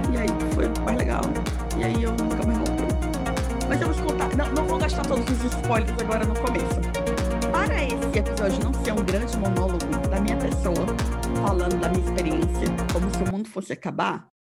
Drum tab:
HH |----x-------x-------x-------x---|----x-------x-------x-------x---|----x-------x-------x-------x---|----x-------x-------x-------x---|
SH |x-x-x-x-x-x---x-x-x-x-x-xxx-x-x-|x-x-x-x-x-x---x-x-x-x-x-xxx-x-x-|x-x-x-x-x-x---x-x-x-x-x-xxx-x-x-|x-x-x-x-x-x---x-x-x-x-x-xxx-x-x-|
CP |------------------------x-------|------------------------x-------|------------------------x-------|------------------------x-------|
BD |o-------o-------o-------o-------|o-------o-------o-------o-------|o-------o-------o-------o-------|o-------o-------o-------o-------|

HH |----x-------x-------x-------x---|----x-------x-------x-------x---|----x-------x-------x-------x---|
SH |x-x-x-x-x-x---x-x-x-x-x-xxx-x-x-|x-x-x-x-x-x---x-x-x-x-x-xxx-x-x-|x-x-x-x-x-x---x-x-x-x-x-xxx-x-x-|
CP |------------------------x-------|------------------------x-------|------------------------x-------|
BD |o-------o-------o-------o-------|o-------o-------o-------o-------|o-------o-------o-------o-------|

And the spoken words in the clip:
E aí foi mais legal. E aí eu nunca mais voltei. Mas vamos contar. Não, não vou gastar todos os spoilers agora no começo. Para esse episódio não ser um grande monólogo da minha pessoa, falando da minha experiência, como se o mundo fosse acabar,